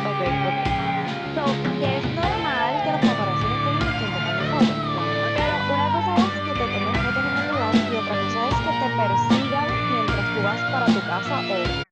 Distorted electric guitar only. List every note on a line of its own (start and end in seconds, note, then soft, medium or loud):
0.00 1.05 C#3 medium
0.00 1.43 G#3 medium
0.00 1.04 F4 medium
0.26 2.23 C#4 medium
0.65 2.23 G#4 medium
1.05 1.82 F4 medium
1.44 2.23 G#3 medium
1.83 2.23 F4 medium
2.23 4.20 D2 medium
3.03 4.58 A2 medium
3.42 5.38 D3 medium
3.80 5.38 F4 medium
4.20 4.98 A3 medium
4.59 5.38 A2 medium
4.99 5.38 A3 medium
5.38 7.34 G2 medium
6.17 7.72 G3 medium
6.55 8.51 B3 medium
6.94 8.51 G4 medium
7.34 8.11 D4 medium
7.73 8.52 G3 medium
8.12 8.52 D4 medium
8.52 10.48 A#2 medium
9.30 10.85 A#3 medium
9.69 11.65 D4 medium
10.08 11.65 A#4 medium
10.47 11.25 F4 medium
10.86 11.65 A#3 medium
11.25 11.84 F4 medium
11.64 11.84 C#3 medium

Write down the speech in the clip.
ok, ok. Um, So, que es yeah. normal que los paparazzis estén y estén tomando fotos. Exacto. Pero una cosa es que te tomen fotos en el lugar y otra cosa es que te persigan mientras Yes. tú vas para tu casa o